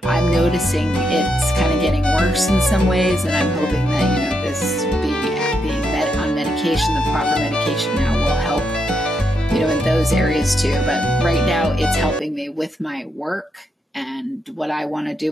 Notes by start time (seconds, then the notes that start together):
0.03 B1 B2 D5
0.33 F#3 B3 D4 F#4
0.51 B4
0.64 F#1 F#2
0.94 F#3 B3 D4 F#4 F#5
1.25 B1 B2
1.42 D5
1.56 F#3 B3 D4 F#4
1.87 F#1 F#2
2.04 F#5
2.18 F#3 B3 D4 F#4 E5
2.34 D4 F#4 C#5
2.48 B1 B2 D5
2.65 C#5
2.79 F#3 B3 D4 F#4 A4
2.97 C#5
3.09 F#1 F#2 D5
3.27 E5
3.38 F#3 B3 D4 F#4 C#5
3.55 D4 F#4 C5
3.69 B1 B2 B4
3.87 D5
3.99 F#3 B3 D4 F#4 F#5
4.16 D4 F#4 E5
4.30 F#1 F#2 D5
4.47 C#5
4.60 F#3 B3 D4 F#4 B4
4.78 A4
4.91 D2 D3 F#4
5.08 G4
5.22 D3 A3 D4 F#4 A4
5.38 A#4
5.52 A1 A2 A4
5.69 C#5
5.82 D3 A3 D4 F#4 E5
5.99 C#5
6.13 D2 D3
6.44 D3 A3 D4 F#4
6.74 A1 A2 A5
7.05 D3 A3 D4 F#4
7.21 D4 F#4 F#5
7.35 A1 A2 E5
7.52 D5
7.65 E3 A3 C#4 E4 C#5
7.83 B4
7.96 E1 E2 C#5
8.14 D5
8.26 E3 A3 C#4 E4 F#5
8.45 D5
8.57 A1 A2 C#5
8.74 E5
8.88 E3 A3 C#4 E4 F#5
9.05 D5
9.19 G1 E2 C#5
9.37 E4
9.49 A1 E3 A3 C#4 E4 A4
9.67 C#5
9.80 B1 B2 D5
10.10 F#3 B3 D4 F#4
10.26 D4 F#4 B4
10.41 F#1 F#2
10.72 F#3 B3 D4 F#4 F#5
10.88 D4 F#4
11.03 B1 B2
11.20 D5
11.33 F#3 B3 D4 F#4
11.64 F#1 F#2
11.81 F#5
11.94 F#3 B3 D4 F#4 E5
12.10 C#5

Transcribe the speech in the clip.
I'm noticing it's kind of getting worse in some ways, and I'm hoping that you know this being being med- on medication, the proper medication now will help, you know, in those areas too. But right now, it's helping me with my work and what I want to do